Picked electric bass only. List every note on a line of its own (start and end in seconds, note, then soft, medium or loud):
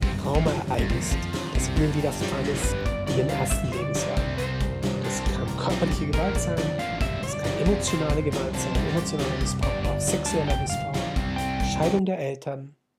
0.03 0.12 C2 medium
0.12 0.23 G1 medium
0.23 0.34 G1 medium
0.35 0.45 A#1 medium
0.45 0.56 G1 medium
0.56 0.66 G1 medium
0.67 0.77 G1 medium
0.79 0.89 G1 medium
0.90 0.99 C2 medium
1.00 1.10 A#1 medium
1.11 1.52 F2 medium
1.55 1.75 C2 medium
1.77 2.17 G1 medium
2.20 2.30 G2 medium
2.31 2.41 C2 medium
2.42 2.52 G1 medium
2.53 2.63 A#1 medium
2.64 3.14 G1 medium
3.18 3.38 D2 medium
3.40 3.50 G1 medium
3.62 3.82 E1 medium
3.94 4.04 G1 medium
4.17 4.89 C2 medium
4.93 5.13 G2 medium
5.15 5.25 C2 medium
5.37 5.56 A1 medium
5.69 5.89 B1 medium
6.13 6.63 A#1 medium
6.67 6.87 F2 medium
6.89 6.99 A1 medium
7.01 7.10 G1 medium
7.10 7.31 E1 medium
7.43 7.54 G1 medium
7.66 8.38 F1 medium
8.42 8.62 C2 medium
8.64 8.74 B1 medium
8.75 8.85 C2 medium
8.86 9.06 A1 medium
9.19 9.39 D2 medium
9.63 10.13 G1 medium
10.17 10.37 D2 medium
10.39 10.49 G1 medium
10.61 10.81 E1 medium
10.94 11.04 B1 medium
11.16 11.88 C2 medium
11.92 11.99 G2 medium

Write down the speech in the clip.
Traumaereignis, das ihnen widerfahren ist in den ersten Lebensjahren. Das kann körperliche Gewalt sein, das kann emotionale Gewalt sein, emotionaler Missbrauch, aber auch sexueller Missbrauch, Scheidung der Eltern